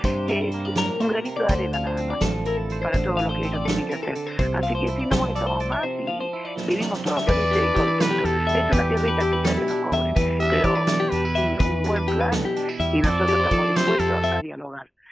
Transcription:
Already playing: clean electric guitar A#3 D4 G4
0.04 fingered electric bass G2, clean electric guitar C3 C5, kick, closed hi-hat
0.27 clean electric guitar G3 E5, closed hi-hat
0.41 clean electric guitar C5
0.52 clean electric guitar A#3, closed hi-hat
0.65 clean electric guitar D5
0.75 clean electric guitar A2 A#4, snare, closed hi-hat
1.00 clean electric guitar A#2 C5, closed hi-hat
1.13 clean electric guitar A#4
1.25 clean electric guitar C3, closed hi-hat
1.37 clean electric guitar D5
1.48 fingered electric bass D2, clean electric guitar D3 C5, kick, closed hi-hat
1.73 clean electric guitar F3 F5, closed hi-hat
1.87 clean electric guitar C5
1.97 clean electric guitar C4, closed hi-hat
2.10 clean electric guitar D5
2.21 fingered electric bass A1, clean electric guitar F3 A4, kick, snare, closed hi-hat
2.45 clean electric guitar E4 A#4, closed hi-hat
2.57 clean electric guitar A4
2.70 clean electric guitar C5, closed hi-hat
2.82 clean electric guitar C5
2.93 fingered electric bass A1, clean electric guitar D3 C5, kick, closed hi-hat
3.17 clean electric guitar F3 F5, closed hi-hat
3.29 clean electric guitar C5
3.43 clean electric guitar C4, closed hi-hat
3.54 clean electric guitar D5
3.65 clean electric guitar F3 A4, snare, closed hi-hat
3.89 clean electric guitar E3 A#4, closed hi-hat
4.03 clean electric guitar A4
4.15 clean electric guitar D3, closed hi-hat
4.27 clean electric guitar C5
4.39 fingered electric bass C2, clean electric guitar C3 C5, kick, closed hi-hat
4.63 clean electric guitar F3 F5, closed hi-hat
4.75 clean electric guitar C5
4.87 clean electric guitar E4, closed hi-hat
4.99 clean electric guitar D5
5.11 fingered electric bass C2, clean electric guitar F3 C5, kick, snare, closed hi-hat
5.35 clean electric guitar A4 D5, closed hi-hat
5.47 clean electric guitar C5
5.60 clean electric guitar D5, closed hi-hat
5.72 clean electric guitar E5
5.83 clean electric guitar C3 C5
6.07 clean electric guitar F3 F5
6.21 clean electric guitar C5
6.33 clean electric guitar E4
6.45 clean electric guitar D5
6.56 clean electric guitar A#2 C5, snare
6.69 snare
6.80 clean electric guitar C3 D5, snare
6.93 clean electric guitar C5, snare
7.05 clean electric guitar D3, snare
7.17 clean electric guitar E5, snare
7.27 fingered electric bass E2, clean electric guitar E3 B4, trumpet D5, kick, crash
7.51 clean electric guitar D4 G4, closed hi-hat
7.63 clean electric guitar B4
7.75 fingered electric bass E3, clean electric guitar E4 G4, kick, closed hi-hat
7.88 clean electric guitar B4
7.99 clean electric guitar B2 A4, trumpet B4, snare, closed hi-hat
8.11 clean electric guitar G4
8.24 fingered electric bass E2, clean electric guitar E4, trumpet A4, closed hi-hat
8.47 clean electric guitar G3 E5, closed hi-hat
8.72 fingered electric bass E2, clean electric guitar E3 B4, trumpet G4, kick, closed hi-hat
8.96 clean electric guitar D4 G4, closed hi-hat
9.08 clean electric guitar B4
9.20 clean electric guitar E4 G4, closed hi-hat
9.33 clean electric guitar B4
9.44 clean electric guitar B2 A4, trumpet E4, snare, closed hi-hat
9.58 clean electric guitar G4
9.68 clean electric guitar D4, closed hi-hat
9.92 fingered electric bass E2, clean electric guitar G3 E5, closed hi-hat
10.16 fingered electric bass E2, clean electric guitar E3 B4, kick, closed hi-hat
10.39 clean electric guitar D4 G4, trumpet E5, closed hi-hat
10.52 clean electric guitar B4
10.64 fingered electric bass E3, clean electric guitar E4 G4, trumpet D5, kick, closed hi-hat
10.75 clean electric guitar B4
10.87 clean electric guitar B2 A4, snare, closed hi-hat
11.00 clean electric guitar G4
11.10 fingered electric bass E2, clean electric guitar D4, trumpet B4, closed hi-hat
11.25 clean electric guitar E4
11.35 clean electric guitar G3 E5, closed hi-hat
11.59 fingered electric bass E2, clean electric guitar E3 B4, trumpet B4, kick, closed hi-hat
11.84 clean electric guitar D4 G4, closed hi-hat
11.96 clean electric guitar B4
12.08 clean electric guitar E4 G4, closed hi-hat
12.21 clean electric guitar B4
12.32 clean electric guitar B2 A4, snare, closed hi-hat
12.45 clean electric guitar G4
12.56 clean electric guitar D4, closed hi-hat
12.69 clean electric guitar E4
12.80 fingered electric bass E2, clean electric guitar G3 E5, closed hi-hat
13.04 fingered electric bass F2, clean electric guitar F3 C4 E4 A4 C5, trumpet D5, kick, closed hi-hat
13.28 clean electric guitar E4 G4, closed hi-hat
13.40 clean electric guitar C5
13.51 fingered electric bass F3, clean electric guitar A4, kick, closed hi-hat
13.64 clean electric guitar C5
13.76 clean electric guitar C3 A4, trumpet C5, snare, closed hi-hat
13.88 clean electric guitar G4
13.99 fingered electric bass F2, clean electric guitar E4, trumpet A4, closed hi-hat
14.23 clean electric guitar C4 E5, closed hi-hat

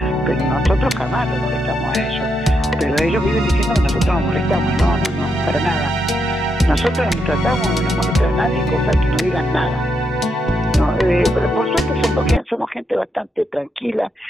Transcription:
Already playing: fretless electric bass B1, nylon-string guitar B2 D4 F#4, tine electric piano D3 A3 B3 F#4 C#5, analog synth pad F#5 A5
0.39 nylon-string guitar D4
0.65 kick, cross-stick
0.91 nylon-string guitar A3 D4 F#4, finger snap, closed hi-hat
1.43 tine electric piano D5
1.94 nylon-string guitar A3, tine electric piano E5, closed hi-hat
2.20 tine electric piano E5
2.46 fretless electric bass D2, tine electric piano F#5, kick, closed hi-hat
2.64 closed hi-hat
2.73 cross-stick
2.81 closed hi-hat
2.96 fretless electric bass C#2, nylon-string guitar C#3, tine electric piano D#3 G#3 A#3 B3 A#5, analog synth pad F5 A#5 D#6, finger snap, closed hi-hat
3.00 tine electric piano F4
3.24 fretless electric bass C#2
3.49 kick, closed hi-hat
3.63 closed hi-hat
3.76 fretless electric bass F1, kick, closed hi-hat
3.89 closed hi-hat
3.97 tine electric piano E3 G3
4.01 fretless electric bass F#1, nylon-string guitar F#3, tine electric piano A#3 C#4, analog synth pad E5 F#5 G5 A#5, kick, closed hi-hat
4.06 tine electric piano F#4
4.53 nylon-string guitar D4
4.79 nylon-string guitar E4, kick, cross-stick
5.05 nylon-string guitar A#3 E4 G4, finger snap, closed hi-hat
6.08 nylon-string guitar A#3, closed hi-hat
6.60 fretless electric bass E2, kick, closed hi-hat
6.77 closed hi-hat
6.87 cross-stick
6.95 closed hi-hat
7.10 fretless electric bass F#1, tine electric piano E3 F#3 A#3 C#4, nylon-string guitar F#3, analog synth pad A#4 C#6, finger snap, closed hi-hat
7.14 tine electric piano E4
7.21 tine electric piano F#4
7.64 fretless electric bass A#1, closed hi-hat
7.77 closed hi-hat
7.90 closed hi-hat
8.03 closed hi-hat
8.11 tine electric piano D3 A3
8.15 fretless electric bass B1, nylon-string guitar B2, tine electric piano B3 C#5, analog synth pad B4 A5, kick, closed hi-hat
8.19 tine electric piano F#4
8.67 nylon-string guitar D4
8.93 kick
9.19 nylon-string guitar A3 D4 F#4, finger snap, closed hi-hat
10.22 nylon-string guitar A3, closed hi-hat
10.48 fretless electric bass A1
10.74 fretless electric bass A1, tine electric piano D5, kick, closed hi-hat
11.00 fretless electric bass B1, cross-stick
11.25 fretless electric bass B1, nylon-string guitar A3 D4 F#4, tine electric piano F#4 B4 F#5, closed hi-hat
11.52 tine electric piano E4 A4
11.77 fretless electric bass D2, tine electric piano C#4 F#4 A5, snare, closed hi-hat
12.03 tine electric piano A3 D4, snare
12.25 tine electric piano E3 G3, analog synth pad G3 E5, kick
12.29 fretless electric bass E1, nylon-string guitar E3, tine electric piano B3 D4, closed hi-hat
12.34 tine electric piano E4

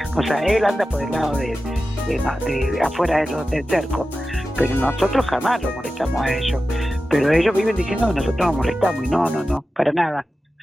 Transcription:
Already playing: steel pan A#4 G5
0.04 upright bass D#2, kick, closed hi-hat, shaker
0.15 steel pan A#3 D#4 G4
0.25 steel pan A#3 D#4 G4 A#4 G5, cross-stick, closed hi-hat, shaker
0.35 steel pan G5, closed hi-hat
0.42 steel pan G5
0.47 steel pan A#3 D#4 G4 G5, kick, closed hi-hat, shaker
0.56 steel pan G5
0.65 steel pan A#3 D#4 A#4 G5, cross-stick, closed hi-hat
0.72 steel pan G5
0.79 steel pan G5, closed hi-hat
0.90 upright bass A#1, kick, closed hi-hat, shaker
1.00 steel pan A#3 D#4 A#4
1.10 upright bass A#1, steel pan A#3 D#4 G4, closed hi-hat, shaker
1.23 cross-stick, closed hi-hat
1.32 steel pan A#3 D#4 A#4, kick, closed hi-hat, shaker
1.54 cross-stick, closed hi-hat, shaker
1.64 steel pan A#3 D#4 G4, closed hi-hat
1.76 upright bass G#1, kick, crash, shaker
1.97 steel pan B3 D#4 G#4 D#5, cross-stick, closed hi-hat, shaker
2.08 closed hi-hat
2.18 steel pan B3 D#4 G#4 C#5, kick, closed hi-hat, shaker
2.40 steel pan B3 D#4 A#4 B4, closed hi-hat, shaker
2.51 closed hi-hat
2.61 upright bass D#2, steel pan G#4, kick, closed hi-hat, shaker
2.72 steel pan B3 D#4 A#4, cross-stick
2.83 upright bass D#2, steel pan B3 D#4 G#4, closed hi-hat, shaker
2.94 closed hi-hat, shaker
3.04 steel pan B3 D#4 B4, kick, closed hi-hat, shaker
3.26 steel pan B3 D#4 F#4 G#4, cross-stick, closed hi-hat, shaker
3.36 steel pan B3 D#4 G#4, closed hi-hat, shaker
3.47 upright bass C#2, kick, closed hi-hat, shaker
3.69 steel pan C#4 E4 G#4, cross-stick, closed hi-hat, shaker
3.80 closed hi-hat, shaker
3.89 steel pan C#4 D#4 E4 G#4, kick, closed hi-hat, shaker
4.11 steel pan C#4 E4 F#4, closed hi-hat, shaker
4.23 closed hi-hat
4.33 upright bass G#1, steel pan F#4, kick, closed hi-hat, shaker
4.44 steel pan C#4 E4 G#4, cross-stick
4.55 upright bass G#1, horn section B3 B4, steel pan C#4 E4 G#4, closed hi-hat, shaker
4.66 closed hi-hat, shaker
4.76 steel pan C#4 E4 A#4, kick, closed hi-hat, shaker
4.97 horn section G#3 G#4, steel pan C#4 E4 B4, cross-stick, closed hi-hat, shaker
5.10 steel pan C#4 E4 G#4, closed hi-hat, shaker
5.19 upright bass E2, horn section F#3 F#4, kick, closed hi-hat, shaker
5.41 steel pan B3 E4 G#4, cross-stick, closed hi-hat, shaker
5.53 closed hi-hat, shaker
5.62 steel pan B3 E4 G#4 D#5, kick, closed hi-hat, shaker
5.84 steel pan B3 E4 A#4, closed hi-hat, shaker
5.95 closed hi-hat, shaker
6.05 upright bass B1, steel pan C#5, kick, closed hi-hat, shaker
6.16 steel pan B3 E4 G#4, cross-stick
6.26 upright bass B1, steel pan B3 E4 G#4 B4, closed hi-hat, shaker
6.38 closed hi-hat, shaker
6.48 steel pan B3 E4 G#4, kick, closed hi-hat, shaker
6.69 steel pan B3 E4 G#4 A#4, cross-stick, closed hi-hat, shaker
6.79 steel pan B3 E4 A#4, closed hi-hat
6.91 upright bass D#2, kick, closed hi-hat, shaker
7.11 steel pan A#3 D#4 G4 D#5, cross-stick, closed hi-hat, shaker
7.23 closed hi-hat, shaker
7.32 horn section G3 G4, steel pan A#3 D#4 G4, kick, closed hi-hat, shaker
7.45 horn section G#3 G#4
7.54 steel pan A#3 D#4 G4, cross-stick, closed hi-hat, shaker
7.65 closed hi-hat, shaker
7.76 upright bass A#1, horn section A#3 A#4, kick, closed hi-hat, shaker
7.87 steel pan A#3 D#4 G4
7.97 upright bass A#1, steel pan A#3 D#4 G4, closed hi-hat, shaker
8.09 closed hi-hat
8.19 upright bass C#2, steel pan A#3 D#4 G4 C#5, kick, closed hi-hat, shaker
8.41 upright bass A#1, steel pan A#3 D#4 G4, cross-stick, closed hi-hat, shaker
8.51 steel pan A#3 D#4 A#4, closed hi-hat
8.62 upright bass G#1, steel pan B4, kick, closed hi-hat, shaker
8.83 steel pan B3 D#4 G#4 D#5, cross-stick, closed hi-hat, shaker
8.94 closed hi-hat, shaker
9.04 steel pan B3 D#4 G#4, kick, closed hi-hat, shaker
9.25 steel pan B3 D#4 G#4 C#5, closed hi-hat, shaker
9.37 closed hi-hat, shaker
9.48 upright bass D#2, kick, closed hi-hat, shaker

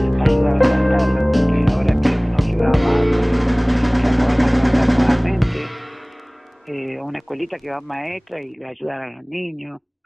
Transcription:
Already playing: analog synth bass C2, upright piano A#3 C4 G4 G#4
0.25 upright piano D4 A#4, kick
0.29 closed hi-hat
0.60 upright piano D#4 C5, snare, closed hi-hat
0.64 finger snap
0.99 closed hi-hat
1.20 analog synth bass D2
1.33 analog synth bass A#1, upright piano A3 C4 D4, closed hi-hat
1.67 analog synth bass C2, kick, closed hi-hat
1.89 analog synth bass D2, kick
2.03 analog synth bass A#1, finger snap, snare, closed hi-hat
2.39 analog synth bass A1, kick, closed hi-hat
2.60 upright piano A#3
2.67 upright piano C4
2.74 analog synth bass A#1, upright piano D4, kick, crash
2.81 upright piano F4
2.88 upright piano A4
3.11 snare
3.21 snare
3.32 snare
3.39 snare
3.46 snare
3.57 snare
3.67 snare
3.75 snare
3.82 snare
3.93 snare
4.03 snare
4.10 snare
4.18 snare
4.28 snare
4.38 snare
4.46 snare
4.53 snare
4.63 snare
4.73 snare
4.81 snare
4.88 snare
4.98 snare
5.08 snare
5.42 kick, crash

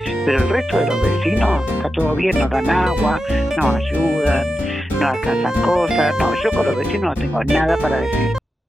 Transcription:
0.06 upright bass G2, steel-string acoustic guitar D3 F3 A#3 D4 G4, soprano saxophone A#4
0.27 soprano saxophone C5
0.37 upright bass F2, steel-string acoustic guitar D3 F3 A#3 D4 G4
0.59 soprano saxophone D5
0.70 upright bass A#2, steel-string acoustic guitar D3 F3 A#3 D4 G4, soprano saxophone F5
0.90 soprano saxophone C5
1.02 upright bass G2, steel-string acoustic guitar D3 F3 A#3 D4
1.06 steel-string acoustic guitar G4
1.24 soprano saxophone D5
1.35 upright bass C2, steel-string acoustic guitar C3 G3 A#3 D#4 G4
1.57 soprano saxophone C5
1.67 upright bass D#2, steel-string acoustic guitar C3 G3 A#3 D#4 G4
2.00 upright bass A#1, steel-string acoustic guitar C3 G3 A#3 D#4 G4
2.19 muted upright bass stroke
2.31 upright bass C2, steel-string acoustic guitar C3 G3 A#3 D#4 G4
2.36 soprano saxophone D5
2.54 soprano saxophone A4
2.64 upright bass C#2, steel-string acoustic guitar C#3 E3 G3 A3 C#4 E4 G4 A4 C#5
2.86 soprano saxophone B4
2.96 upright bass A1, steel-string acoustic guitar C#3 E3 G3 A3 C#4 E4 G4 A4 C#5
3.16 soprano saxophone C#5, muted upright bass stroke
3.28 upright bass B1, steel-string acoustic guitar C#3 E3 G3 A3 C#4 E4 G4 A4 C#5
3.48 soprano saxophone D5, muted upright bass stroke
3.60 upright bass C#2, steel-string acoustic guitar C#3 E3 G3 A3 C#4 E4 G4 A4 C#5
3.65 soprano saxophone C#5
3.85 soprano saxophone D5
3.93 upright bass D2, steel-string acoustic guitar D3 G3 C4 D4 G4
4.25 upright bass D#2, steel-string acoustic guitar D3 G3 C4 D4 G4
4.59 upright bass F2, steel-string acoustic guitar D3 G3 C4 D4 G4
4.90 upright bass G2, steel-string acoustic guitar D3 G3 C4 D4 G4, soprano saxophone C5
5.14 soprano saxophone A4
5.22 upright bass A#2, steel-string acoustic guitar D3 F3 A#3 D4 A4, soprano saxophone A#4
5.45 soprano saxophone C5
5.54 upright bass A2, steel-string acoustic guitar D3 F3 A#3 D4 A4
5.75 soprano saxophone D5, muted upright bass stroke
5.87 upright bass G2, steel-string acoustic guitar D3 F3 A#3 D4 A4, soprano saxophone F5
6.09 soprano saxophone C5
6.19 upright bass F2, steel-string acoustic guitar D3 F3 A#3 D4 A4
6.38 soprano saxophone D5, muted upright bass stroke
6.52 upright bass G2, steel-string acoustic guitar D3 F3 B3 D4 G4
6.74 soprano saxophone B4
6.84 upright bass F2, steel-string acoustic guitar D3 F3 B3 D4 G4
7.16 upright bass D2, steel-string acoustic guitar D3 F3 B3 D4 G4
7.48 upright bass B1, steel-string acoustic guitar D3 F3 B3 D4 G4, soprano saxophone D5
7.69 soprano saxophone A4
7.79 upright bass C2, steel-string acoustic guitar C3 G3 A#3 D#4 G4
8.02 soprano saxophone A#4
8.12 upright bass A1, steel-string acoustic guitar C3 G3 A#3 D#4 G4
8.34 soprano saxophone C5

